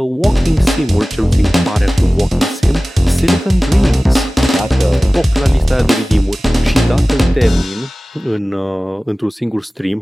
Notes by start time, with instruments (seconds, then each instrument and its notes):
0.24 analog synth bass F1, kick, ride
0.36 snare
0.46 ride
0.57 analog synth bass F1, kick
0.67 snare, ride
0.89 analog synth bass F1, ride
1.01 snare
1.11 analog synth bass F1, ride
1.22 analog synth bass F1
1.32 kick, ride
1.44 snare
1.54 analog synth bass F2, snare, ride
1.66 snare
1.76 kick, ride
1.88 snare
1.98 analog synth bass F1, kick, ride
2.19 ride
2.31 analog synth bass F1, ride
2.41 snare, open hi-hat
2.63 analog synth bass F1, kick, ride
2.75 snare
2.85 ride
2.96 analog synth bass F1, kick, ride
3.07 snare
3.18 ride
3.28 analog synth bass F2, snare, ride
3.50 kick, ride
3.62 snare
3.72 analog synth bass C2, kick, ride
3.84 snare
3.94 ride
4.05 analog synth bass C2, kick
4.15 snare, ride
4.37 analog synth bass C2, snare, ride
4.43 snare, ride
4.49 snare, ride
4.54 snare, ride
4.59 analog synth bass C2, ride
4.70 analog synth bass C2, snare
4.80 ride
4.92 snare
5.02 analog synth bass G1, kick, ride
5.14 snare
5.24 kick, ride
5.36 snare
5.46 analog synth bass D#1, kick, ride
5.68 ride
5.79 analog synth bass D#1, ride
5.89 snare, open hi-hat
6.11 analog synth bass D#1, kick, ride
6.33 ride
6.44 analog synth bass D#1, snare
6.54 snare, ride
6.66 snare
6.76 analog synth bass A#1, snare, ride
6.98 kick, ride
7.10 snare
7.20 analog synth bass F1, kick, snare
7.41 analog synth bass F1, kick, crash